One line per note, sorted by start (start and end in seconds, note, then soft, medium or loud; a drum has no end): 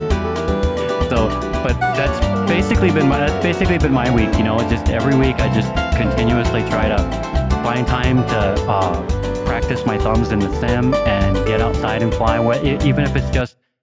0.00 0.13 A4 loud
0.10 0.55 E2 medium
0.10 0.61 E3 medium
0.10 0.35 G3 medium
0.10 0.35 D4 medium
0.10 0.34 E4 medium
0.10 0.35 F#4 medium
0.10 0.35 G4 medium
0.10 0.26 G4 medium
0.10 0.35 B4 medium
0.10 0.36 D5 medium
0.10 kick medium
0.10 cross-stick medium
0.10 closed hi-hat medium
0.25 0.37 A4 medium
0.35 0.75 E4 medium
0.35 0.75 G4 medium
0.35 0.49 A#4 medium
0.35 0.75 B4 medium
0.35 0.76 D5 medium
0.35 cross-stick medium
0.35 closed hi-hat medium
0.48 0.84 G3 medium
0.48 0.84 D4 medium
0.48 0.85 F#4 medium
0.48 1.28 B4 loud
0.48 kick medium
0.48 closed hi-hat soft
0.63 0.85 E2 medium
0.63 1.13 B2 medium
0.63 kick medium
0.63 closed hi-hat medium
0.77 0.87 G4 soft
0.77 0.88 B4 soft
0.77 0.89 D5 soft
0.77 cross-stick medium
0.77 closed hi-hat soft
0.88 1.05 G3 medium
0.88 1.05 D4 medium
0.88 1.01 E4 medium
0.88 1.05 F#4 medium
0.88 1.01 G4 medium
0.88 1.00 B4 medium
0.88 0.99 D5 medium
0.88 closed hi-hat medium
0.99 1.12 E2 medium
0.99 1.14 G4 soft
0.99 1.14 B4 soft
0.99 1.13 D5 medium
0.99 kick medium
0.99 cross-stick medium
1.15 1.38 B1 medium
1.15 1.66 E3 medium
1.15 1.38 G3 medium
1.15 1.39 D4 medium
1.15 1.40 E4 medium
1.15 1.39 F#4 medium
1.15 1.40 G4 medium
1.15 1.41 B4 medium
1.15 1.41 D5 medium
1.15 kick medium
1.15 closed hi-hat medium
1.30 cross-stick medium
1.41 1.77 G3 medium
1.41 1.78 D4 medium
1.41 1.52 E4 soft
1.41 1.78 F#4 medium
1.41 1.52 G4 soft
1.41 1.53 B4 soft
1.41 1.53 D5 medium
1.41 closed hi-hat medium
1.51 1.64 E2 medium
1.51 1.63 E4 medium
1.51 1.63 G4 medium
1.51 1.64 B4 medium
1.51 1.64 D5 medium
1.51 kick medium
1.51 cross-stick medium
1.51 closed hi-hat soft
1.69 2.02 B1 medium
1.69 2.19 B2 medium
1.69 kick medium
1.69 closed hi-hat medium
1.82 2.04 G3 medium
1.82 2.05 D4 medium
1.82 2.05 F#4 medium
1.82 1.94 G4 soft
1.82 1.95 B4 soft
1.82 1.94 D5 soft
1.82 1.95 F#5 loud
1.93 2.07 E4 medium
1.93 2.07 G4 medium
1.93 2.06 B4 medium
1.93 2.05 D5 medium
1.93 2.08 E5 loud
1.93 cross-stick medium
1.93 closed hi-hat medium
2.04 2.17 F#2 medium
2.04 2.46 F3 medium
2.04 2.47 A#3 medium
2.04 2.47 D4 medium
2.04 2.20 G4 soft
2.04 2.20 B4 soft
2.04 2.22 C#5 loud
2.04 2.19 D5 soft
2.04 kick medium
2.04 closed hi-hat soft
2.20 2.66 G2 loud
2.20 2.72 G2 medium
2.20 2.45 G4 medium
2.20 2.46 A#4 medium
2.20 2.36 D5 medium
2.20 2.47 D5 medium
2.20 2.47 F5 medium
2.20 kick medium
2.20 cross-stick medium
2.20 closed hi-hat medium
2.34 2.48 A#4 medium
2.34 closed hi-hat soft
2.46 2.83 F3 medium
2.46 2.83 A#3 medium
2.46 2.83 D4 medium
2.46 2.59 G4 medium
2.46 2.86 G4 medium
2.46 2.86 A#4 medium
2.46 2.86 D5 medium
2.46 2.87 F5 medium
2.46 cross-stick medium
2.46 closed hi-hat medium
2.58 2.75 A4 medium
2.58 kick medium
2.74 2.97 G2 medium
2.74 3.25 D3 medium
2.74 2.89 A#4 medium
2.74 kick medium
2.74 closed hi-hat medium
2.88 2.97 F3 medium
2.88 2.97 A#3 medium
2.88 3.00 D4 medium
2.88 2.97 D4 medium
2.88 2.99 A#4 soft
2.88 2.99 D5 medium
2.88 2.99 F5 soft
2.88 cross-stick medium
2.88 closed hi-hat soft
2.99 3.16 F3 medium
2.99 3.16 A#3 medium
2.99 3.16 D4 medium
2.99 3.13 F4 medium
2.99 3.12 G4 medium
2.99 3.12 A#4 medium
2.99 3.11 D5 medium
2.99 3.10 F5 medium
2.99 closed hi-hat soft
3.10 3.23 G2 medium
3.10 3.28 A4 medium
3.10 3.26 A#4 soft
3.10 3.25 D5 medium
3.10 3.25 F5 medium
3.10 kick medium
3.10 cross-stick medium
3.27 3.77 F#2 medium
3.27 3.50 F#2 medium
3.27 3.61 E3 medium
3.27 3.61 A#3 medium
3.27 3.62 C4 medium
3.27 3.51 F#4 medium
3.27 3.42 A#4 loud
3.27 3.51 A#4 medium
3.27 3.52 C#5 medium
3.27 3.53 E5 medium
3.27 kick medium
3.27 closed hi-hat medium
3.40 3.53 G#4 medium
3.40 cross-stick medium
3.40 closed hi-hat soft
3.51 3.66 F#4 loud
3.51 3.63 F#4 medium
3.51 3.64 A#4 soft
3.51 3.64 C#5 soft
3.51 3.64 E5 medium
3.51 closed hi-hat soft
3.63 3.76 F#2 medium
3.63 3.81 F4 medium
3.63 3.74 F#4 medium
3.63 3.75 A#4 medium
3.63 3.75 C#5 medium
3.63 3.75 E5 medium
3.63 kick medium
3.63 cross-stick medium
3.63 closed hi-hat soft
3.80 4.14 C#2 medium
3.80 4.30 C#3 medium
3.80 4.16 E3 medium
3.80 4.16 A#3 medium
3.80 4.16 C4 medium
3.80 3.95 E4 medium
3.80 kick medium
3.80 closed hi-hat medium
3.93 4.06 G#3 medium
3.93 4.04 A#4 soft
3.93 4.05 C#5 soft
3.93 4.05 E5 medium
4.04 4.19 C#4 medium
4.04 4.18 F#4 medium
4.04 4.17 A#4 medium
4.04 4.17 C#5 medium
4.04 4.16 E5 medium
4.04 cross-stick medium
4.04 closed hi-hat medium
4.16 4.29 F#2 medium
4.16 4.54 E3 medium
4.16 4.54 A3 medium
4.16 4.54 C4 medium
4.16 4.34 E4 medium
4.16 4.31 A#4 soft
4.16 4.31 C#5 soft
4.16 4.30 E5 soft
4.16 kick medium
4.16 closed hi-hat soft
4.32 4.78 F2 loud
4.32 4.83 F2 medium
4.32 5.12 D4 medium
4.32 4.58 E4 medium
4.32 4.57 A4 medium
4.32 4.58 C5 medium
4.32 4.58 F5 medium
4.32 kick medium
4.32 cross-stick medium
4.32 closed hi-hat medium
4.58 4.84 E3 medium
4.58 4.84 A3 medium
4.58 4.84 C4 medium
4.58 4.97 A4 medium
4.58 4.98 C5 medium
4.58 4.98 F5 medium
4.58 cross-stick medium
4.58 closed hi-hat medium
4.71 kick medium
4.71 closed hi-hat soft
4.86 5.08 F2 loud
4.86 5.36 C3 medium
4.86 kick medium
4.86 closed hi-hat medium
4.99 5.35 E3 medium
4.99 5.35 A3 medium
4.99 5.35 C4 medium
4.99 5.11 A4 soft
4.99 5.11 C5 soft
4.99 5.11 F5 medium
4.99 cross-stick medium
4.99 closed hi-hat soft
5.11 5.24 E4 medium
5.11 5.24 A4 medium
5.11 5.23 C5 medium
5.11 5.22 F5 medium
5.11 closed hi-hat medium
5.22 5.34 F2 medium
5.22 5.37 A4 soft
5.22 5.37 C5 medium
5.22 5.36 F5 medium
5.22 kick medium
5.22 cross-stick medium
5.38 5.61 C2 loud
5.38 5.89 F2 medium
5.38 5.87 E3 medium
5.38 5.88 A3 medium
5.38 5.88 C4 medium
5.38 5.62 E4 medium
5.38 5.63 A4 medium
5.38 5.63 C5 medium
5.38 5.64 F5 medium
5.38 kick medium
5.38 closed hi-hat medium
5.53 cross-stick medium
5.63 5.75 E4 soft
5.63 5.76 A4 soft
5.63 5.76 C5 soft
5.63 5.76 F5 soft
5.63 closed hi-hat soft
5.75 5.87 F2 medium
5.75 5.86 E4 medium
5.75 5.86 A4 medium
5.75 5.87 C5 medium
5.75 5.93 F5 loud
5.75 5.87 F5 medium
5.75 kick medium
5.75 cross-stick medium
5.75 closed hi-hat soft
5.92 6.25 C2 loud
5.92 6.42 C3 medium
5.92 6.27 E3 medium
5.92 6.27 A3 medium
5.92 6.27 C4 medium
5.92 6.07 E5 medium
5.92 kick loud
5.92 closed hi-hat medium
6.05 6.16 A4 soft
6.05 6.18 C5 medium
6.05 6.17 C5 soft
6.05 6.17 F5 medium
6.17 6.29 E4 medium
6.17 6.31 A4 loud
6.17 6.30 A4 medium
6.17 6.29 C5 medium
6.17 6.28 F5 medium
6.17 cross-stick medium
6.17 closed hi-hat medium
6.27 6.40 B1 medium
6.27 6.66 G3 medium
6.27 6.66 C4 medium
6.27 6.66 E4 medium
6.27 6.46 F4 medium
6.27 6.43 A4 soft
6.27 6.43 C5 soft
6.27 6.42 F5 medium
6.27 kick medium
6.27 closed hi-hat soft
6.44 6.89 A1 loud
6.44 6.95 A2 medium
6.44 6.71 F#4 medium
6.44 6.69 A4 medium
6.44 6.69 C5 medium
6.44 6.70 E5 medium
6.44 6.70 G5 medium
6.44 kick medium
6.44 cross-stick medium
6.44 closed hi-hat medium
6.59 closed hi-hat soft
6.70 7.06 G3 medium
6.70 7.06 C4 medium
6.70 6.84 D4 medium
6.70 7.06 E4 medium
6.70 7.09 A4 medium
6.70 7.09 C5 medium
6.70 7.10 E5 medium
6.70 7.10 G5 medium
6.70 cross-stick medium
6.70 closed hi-hat medium
6.82 6.96 B3 medium
6.82 kick medium
6.97 7.20 A1 loud
6.97 7.48 E3 medium
6.97 7.13 C4 medium
6.97 kick medium
6.97 closed hi-hat medium
7.11 7.46 G3 medium
7.11 7.47 C4 medium
7.11 7.47 E4 medium
7.11 7.22 C5 soft
7.11 7.23 E5 soft
7.11 7.23 G5 soft
7.11 cross-stick medium
7.11 closed hi-hat soft
7.23 7.35 A4 medium
7.23 7.35 C5 medium
7.23 7.34 E5 medium
7.23 7.33 G5 medium
7.23 closed hi-hat soft
7.33 7.46 C2 loud
7.33 7.49 C5 soft
7.33 7.48 E5 medium
7.33 7.48 G5 medium
7.33 kick medium
7.33 cross-stick medium
7.50 7.73 D2 loud
7.50 8.00 D3 medium
7.50 7.84 A3 medium
7.50 7.84 C4 medium
7.50 7.74 D4 medium
7.50 7.85 F#4 medium
7.50 7.75 C5 medium
7.50 7.75 D5 medium
7.50 7.76 F#5 medium
7.50 kick medium
7.50 closed hi-hat medium
7.65 cross-stick medium
7.65 closed hi-hat soft
7.75 7.86 D4 soft
7.75 7.87 C5 soft
7.75 7.87 D5 medium
7.75 7.87 F#5 medium
7.75 closed hi-hat medium
7.86 7.99 D2 loud
7.86 7.97 D4 medium
7.86 7.98 C5 medium
7.86 7.98 D5 medium
7.86 7.98 F#5 medium
7.86 kick medium
7.86 cross-stick medium
7.86 closed hi-hat soft
8.03 8.37 A1 loud
8.03 8.53 A2 medium
8.03 8.38 A3 medium
8.03 8.39 C4 medium
8.03 8.39 F#4 medium
8.03 kick medium
8.03 closed hi-hat medium
8.17 8.27 C5 soft
8.17 8.27 D5 soft
8.17 8.28 F#5 medium
8.27 8.41 D4 medium
8.27 8.40 C5 medium
8.27 8.40 D5 medium
8.27 8.39 F#5 medium
8.27 cross-stick medium
8.27 closed hi-hat medium
8.39 8.52 A1 medium
8.39 8.77 D4 medium
8.39 8.77 F#4 medium
8.39 8.77 B4 medium
8.39 8.54 C5 soft
8.39 8.54 D5 soft
8.39 8.53 F#5 medium
8.39 kick medium
8.39 closed hi-hat soft
8.56 9.01 G1 medium
8.56 9.06 G2 medium
8.56 8.81 A4 medium
8.56 kick medium
8.56 cross-stick medium
8.56 closed hi-hat medium
8.81 9.07 F#3 medium
8.81 9.07 B3 medium
8.81 9.07 D4 medium
8.81 9.11 G4 medium
8.81 cross-stick medium
8.81 closed hi-hat medium
8.94 kick medium
8.94 closed hi-hat soft
9.09 9.32 G1 medium
9.09 9.59 D3 soft
9.09 9.88 B4 medium
9.09 kick medium
9.09 closed hi-hat medium
9.23 9.58 F#3 medium
9.23 9.58 B3 medium
9.23 9.58 D4 medium
9.23 cross-stick medium
9.23 closed hi-hat soft
9.35 closed hi-hat medium
9.45 9.58 G1 medium
9.45 kick medium
9.45 cross-stick medium
9.62 9.84 D2 medium
9.62 10.12 G2 medium
9.62 10.11 F#3 medium
9.62 10.11 B3 soft
9.62 10.11 D4 medium
9.62 kick medium
9.62 closed hi-hat medium
9.76 cross-stick medium
9.88 10.38 G4 medium
9.88 closed hi-hat soft
9.98 10.11 G1 medium
9.98 kick medium
9.98 cross-stick medium
9.98 closed hi-hat soft
10.15 10.49 D2 medium
10.15 10.65 D3 medium
10.15 10.50 F#3 soft
10.15 10.51 B3 soft
10.15 10.51 D4 medium
10.15 kick medium
10.15 closed hi-hat medium
10.29 closed hi-hat soft
10.40 10.54 G4 medium
10.40 cross-stick medium
10.40 closed hi-hat soft
10.50 10.63 D2 medium
10.50 10.89 F3 medium
10.50 10.89 B3 medium
10.50 10.89 D4 medium
10.50 10.67 A4 medium
10.50 kick medium
10.68 11.13 G1 medium
10.68 11.18 G2 medium
10.68 10.74 B4 medium
10.68 kick medium
10.68 cross-stick medium
10.68 closed hi-hat medium
10.82 10.92 A4 medium
10.82 closed hi-hat soft
10.93 11.30 F3 medium
10.93 11.30 B3 medium
10.93 11.30 D4 medium
10.93 11.30 D5 loud
10.93 cross-stick medium
10.93 closed hi-hat medium
11.06 kick medium
11.21 11.43 G1 loud
11.21 11.71 D3 medium
11.21 kick medium
11.21 closed hi-hat medium
11.34 11.70 F3 medium
11.34 11.70 B3 medium
11.34 11.71 D4 medium
11.34 11.45 B4 medium
11.34 cross-stick medium
11.34 closed hi-hat soft
11.46 11.89 A4 loud
11.46 closed hi-hat soft
11.56 11.69 G1 medium
11.56 kick medium
11.56 cross-stick medium
11.74 11.96 D2 medium
11.74 12.24 G2 medium
11.74 12.23 F3 medium
11.74 12.23 B3 medium
11.74 12.23 D4 medium
11.74 kick medium
11.74 closed hi-hat medium
11.88 12.11 B4 medium
11.88 cross-stick medium
11.88 closed hi-hat soft
12.00 closed hi-hat soft
12.10 12.23 G1 medium
12.10 12.18 B4 medium
12.10 kick medium
12.10 cross-stick medium
12.10 closed hi-hat soft
12.27 12.61 D2 medium
12.27 12.77 D3 medium
12.27 12.52 F3 medium
12.27 12.52 B3 medium
12.27 12.52 D4 medium
12.27 12.64 D5 medium
12.27 kick medium
12.27 closed hi-hat medium
12.53 cross-stick medium
12.53 closed hi-hat medium
12.63 12.76 B1 medium
12.63 13.01 G3 medium
12.63 13.01 B3 medium
12.63 13.02 E4 medium
12.63 kick medium
12.80 13.25 C2 medium
12.80 13.30 C3 medium
12.80 kick medium
12.80 cross-stick medium
12.80 closed hi-hat medium
13.05 13.31 G3 medium
13.05 13.31 B3 medium
13.05 13.31 E4 medium
13.05 cross-stick medium
13.05 closed hi-hat medium
13.18 kick medium
13.18 closed hi-hat soft
13.33 13.41 C2 loud
13.33 13.41 G2 medium
13.33 kick medium
13.33 closed hi-hat medium